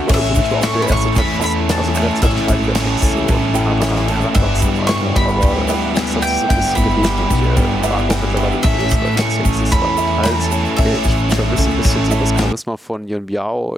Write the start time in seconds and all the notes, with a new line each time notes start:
0.07 A1 A2 E3 A3 C#4 E4 A4 C#5 E5, kick, crash, shaker
0.14 E5
0.24 snare
0.35 A2 A3 C#4 E4, kick, crash, shaker
0.50 shaker
0.60 A2 E3 A3 C#4 E4 A4 C#6, snare, crash, shaker
0.82 B5
0.86 A1 A3 C#4 E4 A4, kick, crash, shaker
0.92 C#6
1.03 shaker
1.14 E2 E3 A3 C#4 E4 A4, kick, crash, shaker
1.18 B5
1.40 C#4 E4 A4 C#5 E5, crash, shaker
1.44 A3 B5
1.69 A2 E3 A3 C#4 E4 A5, snare, crash, shaker
1.83 snare
1.95 A3 C#4 E4 A4, crash, shaker
2.10 shaker
2.22 A1 A2 E3 A3 C#4 E4 A4 C#5 E5, kick, crash, shaker
2.36 snare
2.48 A1 A3 C#4 E4, kick, crash, shaker
2.63 shaker
2.75 A2 E3 A3 C#4 E4 A4, snare, crash, shaker
3.01 C#2 A3 C#4 E4 A4, kick, crash, shaker
3.17 shaker
3.28 A1 E3 A3 C#4 E4 A4, kick, crash, shaker
3.54 A3 C#4 E4 A4 C#5 G5, crash, shaker
3.67 F#5
3.80 A2 E3 A3 C#4 E4 E5, snare, crash, shaker
3.96 snare
4.08 A3 C#4 E4 A4, crash
4.21 shaker
4.33 G1 G2 D3 E3 G3 B3 D4 E4 G4 B4 D5 E5, kick, crash, shaker
4.61 G2 E3 G3 B3 E4, kick, crash, shaker
4.75 shaker
4.87 G2 D3 E3 G3 B3 D4 E4 G4 C#6, snare, crash, shaker
5.14 G1 E3 G3 B3 D4 E4 G4 B5, kick, crash
5.28 shaker
5.41 D2 E3 G3 B3 D4 E4 G4, kick, crash, shaker
5.68 E3 G3 B3 D4 E4 G4 B4 D5 E5, crash, shaker
5.94 G2 D3 E3 G3 B3 E4, snare, crash, shaker
6.22 E3 G3 B3 D4 E4 G4 G5, crash, shaker
6.37 shaker
6.48 G1 G2 D3 E3 G3 B3 D4 E4 G4 B4 D5 E5 G5, kick, crash, shaker
6.65 snare
6.75 G1 E3 G3 B3 E4 B5, kick, crash, shaker
6.91 shaker
7.01 G2 D3 E3 G3 B3 D4 E4 G4, snare, crash, shaker
7.28 B1 E3 G3 B3 D4 E4 G4, kick, crash, shaker
7.43 shaker
7.56 G1 E3 G3 B3 D4 E4 G4, kick, crash, shaker
7.82 E3 G3 B3 D4 E4 G4 B4 D5 E5 F#5, crash, shaker
7.98 shaker
8.10 G2 D3 E3 G3 B3 E4 G5, snare, crash, shaker
8.36 G3 B3 D4 E4 G4 B5, crash
8.40 E3
8.52 shaker
8.63 A1 A2 E3 A3 C#4 E4 A4 C#5 E5, kick, crash, shaker
8.79 snare
8.91 A2 A3 C#4 E4 E5, kick, crash, shaker
9.05 shaker
9.17 A2 E3 A3 C#4 E4 A4 C#6, snare, crash, shaker
9.43 A1 A3 C#4 E4 A4, kick, crash, shaker
9.59 shaker
9.71 E2 E3 A3 C#4 E4 A4 B5, kick, crash, shaker
9.97 A3 C#4 E4 A4 C#5 E5, crash, shaker
10.23 A2 E3 A3 C#4 E4 A5, snare, crash, shaker
10.39 snare
10.51 A3 C#4 E4 A4, crash, shaker
10.65 shaker
10.77 A1 A2 E3 A3 C#4 E4 A4 C#5 E5, kick, crash, shaker
10.93 snare
11.04 A1 A3 C#4 E4, kick, crash, shaker
11.18 shaker
11.29 A2 E3 A3 C#4 E4, snare, crash, shaker
11.34 A4
11.57 C#2 A3 C#4 E4 A4, kick, crash, shaker
11.70 shaker
11.82 A1 E3 A3 C#4 E4 A4, kick, crash, shaker
12.09 A3 C#4 E4 A4 C#5 E5 A5, crash, shaker
12.36 A2 E3 A3 C#4 E4 F#5, snare, crash, shaker